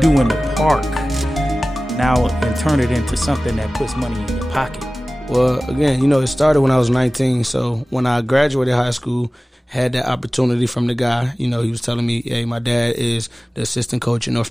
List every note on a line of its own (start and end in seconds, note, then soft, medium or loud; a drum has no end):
0.00 0.29 G#1 medium
0.00 1.36 C#3 medium
0.00 3.06 C#4 medium
0.00 0.08 C#4 medium
0.00 5.61 G#4 medium
0.00 9.86 D#5 medium
0.00 9.87 D#5 medium
0.00 0.32 F5 loud
0.00 kick loud
0.00 closed hi-hat medium
0.17 0.24 D#4 medium
0.17 closed hi-hat medium
0.17 high woodblock soft
0.21 high woodblock soft
0.26 high woodblock soft
0.30 1.11 G#1 medium
0.30 0.34 D#3 medium
0.30 0.56 D#5 loud
0.30 cross-stick loud
0.30 closed hi-hat medium
0.43 0.51 C#4 medium
0.43 closed hi-hat soft
0.56 0.64 G#3 medium
0.56 1.06 G5 loud
0.56 closed hi-hat medium
0.56 high woodblock soft
0.70 0.74 G#4 loud
0.70 closed hi-hat medium
0.83 0.90 D#4 medium
0.83 closed hi-hat medium
0.96 1.07 C#4 medium
0.96 closed hi-hat soft
0.96 cowbell medium
1.09 1.29 C#2 loud
1.09 1.17 D#3 medium
1.09 closed hi-hat soft
1.12 closed hi-hat soft
1.14 closed hi-hat medium
1.16 closed hi-hat medium
1.19 closed hi-hat medium
1.21 1.34 D#4 loud
1.21 closed hi-hat medium
1.36 1.55 G#1 loud
1.36 1.47 D#3 medium
1.36 5.61 G#3 medium
1.36 2.44 F5 loud
1.36 closed hi-hat medium
1.49 1.57 D#4 medium
1.49 closed hi-hat soft
1.63 1.67 D#3 medium
1.63 kick loud
1.63 closed hi-hat medium
1.63 cowbell loud
1.76 1.83 G#3 medium
1.76 closed hi-hat medium
1.76 high woodblock medium
1.83 6.64 A#4 medium
1.89 1.94 A#3 medium
1.89 closed hi-hat medium
2.02 2.10 B3 medium
2.02 kick medium
2.02 closed hi-hat soft
2.08 5.61 B4 medium
2.16 3.69 D#2 medium
2.16 2.20 D#3 medium
2.16 kick loud
2.16 closed hi-hat medium
2.29 2.34 G#3 medium
2.29 closed hi-hat soft
2.42 2.47 A#3 loud
2.42 3.22 D#5 loud
2.42 cross-stick loud
2.42 closed hi-hat medium
2.56 2.60 B3 medium
2.56 closed hi-hat soft
2.56 shaker medium
2.69 2.76 D#4 medium
2.69 closed hi-hat medium
2.82 2.90 D#3 medium
2.82 closed hi-hat medium
2.95 3.03 D#4 loud
2.95 closed hi-hat medium
3.09 3.13 B3 medium
3.09 kick loud
3.09 closed hi-hat soft
3.09 high woodblock soft
3.22 3.33 D#3 medium
3.22 closed hi-hat medium
3.22 high woodblock medium
3.35 3.43 D#4 medium
3.35 closed hi-hat medium
3.35 high woodblock soft
3.48 3.53 D#3 medium
3.48 kick medium
3.48 closed hi-hat medium
3.62 3.69 G#3 medium
3.62 closed hi-hat soft
3.75 3.79 A#3 medium
3.75 4.25 G#5 loud
3.75 kick loud
3.75 closed hi-hat medium
3.75 cowbell loud
3.88 4.22 A#1 loud
3.88 3.96 B3 medium
3.88 closed hi-hat medium
3.88 high woodblock soft
3.92 high woodblock soft
3.95 high woodblock soft
3.98 4.06 D#3 medium
3.98 closed hi-hat medium
3.98 high woodblock medium
4.15 4.19 G#3 medium
4.15 closed hi-hat soft
4.28 4.54 D#2 medium
4.28 4.33 A#3 loud
4.28 4.53 B4 loud
4.28 kick loud
4.28 closed hi-hat medium
4.41 4.46 B3 medium
4.41 closed hi-hat medium
4.41 high woodblock medium
4.55 5.36 D#1 medium
4.55 4.62 D#4 medium
4.55 4.67 D#5 loud
4.55 cross-stick loud
4.55 closed hi-hat medium
4.55 shaker medium
4.62 closed hi-hat soft
4.68 4.75 D#3 medium
4.81 4.89 D#4 loud
4.81 4.93 G#5 loud
4.81 closed hi-hat medium
4.81 high woodblock medium
4.94 4.99 B3 medium
4.94 closed hi-hat medium
5.08 5.19 D#3 medium
5.08 5.57 F5 loud
5.08 closed hi-hat medium
5.21 5.29 D#4 medium
5.28 closed hi-hat soft
5.34 5.54 G#1 loud
5.34 5.39 D#3 medium
5.34 closed hi-hat medium
5.48 5.55 G#3 medium
5.48 closed hi-hat soft
5.61 5.80 C2 loud
5.61 9.86 C3 medium
5.61 5.65 C4 medium
5.61 6.37 G5 loud
5.61 closed hi-hat medium
5.74 5.82 D#4 medium
5.87 5.92 D#3 medium
5.87 kick loud
5.87 closed hi-hat loud
5.87 cowbell loud
6.01 6.05 G3 medium
6.01 closed hi-hat medium
6.01 high woodblock medium
6.14 6.19 C4 loud
6.14 9.86 G4 medium
6.14 closed hi-hat medium
6.20 9.86 C4 medium
6.27 6.32 D#4 medium
6.27 kick medium
6.27 closed hi-hat soft
6.41 7.94 G1 medium
6.41 6.48 G4 medium
6.41 kick loud
6.41 closed hi-hat medium
6.54 6.61 D#3 medium
6.54 closed hi-hat medium
6.67 6.75 G4 loud
6.67 6.95 C5 loud
6.67 cross-stick loud
6.67 closed hi-hat medium
6.80 6.85 D#4 medium
6.80 closed hi-hat soft
6.80 shaker medium
6.93 7.05 D#3 medium
6.93 7.47 D#5 loud
6.93 closed hi-hat medium
7.07 7.15 G4 medium
7.07 closed hi-hat medium
7.20 7.25 D#3 medium
7.20 closed hi-hat medium
7.34 7.41 G3 medium
7.34 kick medium
7.34 closed hi-hat soft
7.34 high woodblock soft
7.39 9.86 G5 medium
7.39 kick medium
7.47 7.51 C4 medium
7.47 kick medium
7.47 closed hi-hat loud
7.47 high woodblock medium
7.54 kick loud
7.60 7.68 D#4 medium
7.60 closed hi-hat soft
7.60 high woodblock medium
7.65 high woodblock soft
7.69 high woodblock soft
7.73 7.78 D#3 medium
7.73 kick medium
7.73 closed hi-hat medium
7.73 high woodblock soft
7.78 high woodblock soft
7.82 high woodblock soft
7.87 7.91 G3 medium
7.87 closed hi-hat soft
8.00 8.04 C4 loud
8.00 kick loud
8.00 closed hi-hat loud
8.00 cowbell loud
8.13 8.47 D#2 loud
8.13 8.18 D#4 medium
8.13 closed hi-hat medium
8.13 high woodblock medium
8.26 8.34 G4 medium
8.26 8.54 C5 loud
8.26 closed hi-hat medium
8.40 8.47 D#3 medium
8.40 kick medium
8.40 closed hi-hat soft
8.53 8.79 G1 medium
8.53 8.60 G4 loud
8.53 8.81 F5 loud
8.53 kick loud
8.53 closed hi-hat medium
8.66 8.71 D#4 medium
8.66 closed hi-hat medium
8.66 high woodblock medium
8.79 9.32 G1 medium
8.79 8.91 D#3 medium
8.79 9.59 D#5 loud
8.79 cross-stick loud
8.79 closed hi-hat medium
8.79 shaker medium
8.93 9.00 G4 medium
8.93 closed hi-hat soft
9.06 9.17 C5 medium
9.06 closed hi-hat medium
9.06 high woodblock medium
9.19 9.31 G4 loud
9.19 closed hi-hat medium
9.33 9.80 C2 loud
9.33 9.40 C5 medium
9.33 closed hi-hat medium
9.46 9.53 D#4 medium
9.46 closed hi-hat soft
9.46 cowbell medium
9.48 closed hi-hat soft
9.50 closed hi-hat soft
9.53 closed hi-hat soft
9.55 closed hi-hat soft
9.57 closed hi-hat soft
9.59 9.67 C4 medium
9.59 closed hi-hat medium
9.72 9.77 G4 medium
9.72 closed hi-hat medium